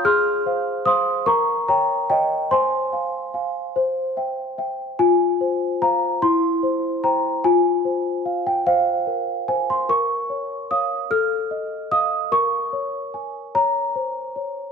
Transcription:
\new Staff \with { instrumentName = "Celesta" } { \time 6/8 \key f \minor \tempo 4. = 49 << { <c''' f'''>4 <c''' ees'''>8 <bes'' des'''>8 <g'' bes''>8 <ees'' g''>8 | <aes'' c'''>2~ <aes'' c'''>8 r8 | aes''4 bes''8 c'''4 bes''8 | aes''4~ aes''16 g''16 f''4 aes''16 c'''16 |
des'''4 ees'''8 f'''4 ees'''8 | des'''4. bes''4. | } \\ { aes'8 <c'' f''>8 <c'' f''>8 bes'8 des''8 des''8 | c''8 <f'' aes''>8 <f'' aes''>8 c''8 <e'' g''>8 <e'' g''>8 | f'8 c''8 <c'' f''>8 e'8 c''8 <c'' g''>8 | f'8 c''8 f''8 c''8 bes'8 c''8 |
bes'8 des''8 <des'' f''>8 a'8 ees''8 <ees'' f''>8 | bes'8 des''8 aes''8 des''8 c''8 des''8 | } >> }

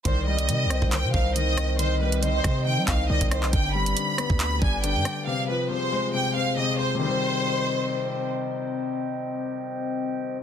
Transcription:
<<
  \new Staff \with { instrumentName = "Violin section" } { \time 4/4 \key c \minor \tempo 4 = 138 c''8 ees''4. g''8 f''8 ees''4 | c''8 b'8 c''4 g''8 f''8 ees''8 c''8 | g''8 b''4. b''8 aes''8 g''4 | f''8 b'8 c''4 g''8 f''8 ees''8 c''8 |
c''2. r4 | r1 | }
  \new Staff \with { instrumentName = "Soft synth lead" } { \time 4/4 \key c \minor d''2 c''2 | ees''2. d''8 c''8 | r1 | r1 |
r1 | r1 | }
  \new Staff \with { instrumentName = "Glass harmonica" } { \time 4/4 \key c \minor <c' ees' c'' g''>1~ | <c' ees' c'' g''>1 | <g g' b' d''>1 | <f' aes' c''>1 |
<c' c'' ees'' g''>1~ | <c' c'' ees'' g''>1 | }
  \new Staff \with { instrumentName = "Grand piano" } { \clef bass \time 4/4 \key c \minor ees8 g8 ees8 c'8 ees8 ees'8 ees4 | ees8 g8 ees8 c'8 ees8 ees'8 ees8 ees''8 | d8 g8 d8 b8 d8 d'8 d8 d''8 | c8 f8 c8 aes8 c8 c'8 c8 c''8 |
<c ees g c'>1~ | <c ees g c'>1 | }
  \new Staff \with { instrumentName = "808-style bass" } { \clef bass \time 4/4 \key c \minor c,4 c16. c,16. c,8 c16 c,4.~ | c,4. c8. g16 c,8 c,16 c,8 b,,16 | g,,4 r8. d,8. g,,8. g,16 r8 | r1 |
r1 | r1 | }
  \new DrumStaff \with { instrumentName = "Drums" } \drummode { \time 4/4 <hh bd>8. hh16 hh8 <hh ss>16 bd16 <hc hh>8 bd8 hh8 <hh ss>8 | hh8. hh16 hh8 <hh bd ss>8 r8 <hc hh bd>8 r16 <hh bd>16 <hh ss>16 hc16 | <hh bd>8. hh16 hh8 <hh ss>16 bd16 <hc hh>8 bd8 hh8 <hh ss>8 | r4 r4 r4 r4 |
r4 r4 r4 r4 | r4 r4 r4 r4 | }
>>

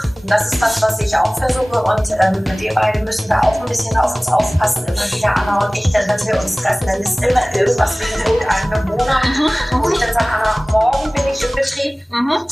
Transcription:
<<
  \new Staff \with { instrumentName = "Synth arpeggio sound" } { \time 4/4 \key e \dorian \tempo 4 = 124 a16 a16 a'16 a'16 e'16 cis'16 a'16 e'16 a16 a16 a'16 a'16 e'16 cis'16 a'16 e'16 | a16 a16 a'16 a'16 e'16 cis'16 a'16 e'16 a16 a16 a'16 a'16 e'16 cis'16 a'16 e'16 | b16 b16 b'16 b'16 fis'16 d'16 b'16 fis'16 b16 b16 b'16 b'16 fis'16 d'16 b'16 fis'16 | b16 b16 b'16 b'16 fis'16 d'16 b'16 fis'16 b16 b16 fis'16 b,16 b16 b'16 b16 b16 |
e'16 e'16 e''16 e''16 b'16 gis'16 e''16 b'16 e'16 e'16 e''16 e''16 b'16 gis'16 e''16 b'16 | e'16 e'16 e''16 e''16 b'16 gis'16 e''16 b'16 e'16 e'16 e''16 e''16 b'16 gis'16 e''16 b'16 | }
  \new Staff \with { instrumentName = "Analog synth bass" } { \clef bass \time 4/4 \key e \dorian a,,16 r16 a,16 a,16 a,,16 r16 a,16 a,16 a,,16 r16 a,16 a,16 a,,16 r16 a,16 a,16 | a,,16 r16 a,16 a,16 a,,16 r16 a,16 a,16 a,,16 r16 a,16 a,16 a,,16 r16 a,16 a,16 | b,,16 r16 b,16 b,16 b,,16 r16 b,16 b,16 b,,16 r16 b,16 b,16 b,,16 r16 b,16 b,16 | b,,16 r16 b,16 b,16 b,,16 r16 b,16 b,16 b,,16 r16 b,16 b,16 b,,16 r16 b,16 b,16 |
e,16 r16 e,,16 e,,16 e,16 r16 e,,16 e,,16 e,16 r16 e,,16 e,,16 e,16 r16 e,,16 e,,16 | e,16 r16 e,,16 e,,16 e,16 r16 e,,16 e,,16 e,16 r16 e,,16 e,,16 e,16 r16 e,,16 e,,16 | }
  \new DrumStaff \with { instrumentName = "Drums" } \drummode { \time 4/4 <hh bd>16 hh16 hh16 hh16 <hh bd sn>16 hh16 hh16 hh16 <hh bd>16 hh16 hh16 <hh bd>16 <hh bd sn>16 hh16 hh16 hh16 | <hh bd>16 hh16 hh16 hh16 <hh bd sn>16 hh16 hh16 hh16 <hh bd>16 hh16 hh16 <hh bd>16 <hh bd sn>16 hh16 hh16 hh16 | <hh bd>16 hh16 hh16 hh16 <hh bd sn>16 hh16 hh16 hh16 <hh bd>16 hh16 hh16 <hh bd>16 <hh bd sn>16 hh16 hh16 hh16 | <hh bd>16 hh16 hh16 hh16 <hh bd sn>16 hh16 hh16 hh16 <hh bd>16 hh16 hh16 <hh bd>16 <hh bd sn>16 hh16 hh16 hh16 |
<cymc hh bd>16 hh16 hho16 hh16 <hc hh bd sn>8 hho16 <cgho hh>16 <hh bd>8 hho16 hh16 <hc hh bd sn>16 hh16 hho16 hh16 | <hh bd>16 <cgho hh>16 hho16 hh16 <hc hh bd sn>8 hho16 <cgho hh>16 <hh bd>16 hh16 hho16 hh16 <hc hh bd sn>16 hh16 hho16 hh16 | }
>>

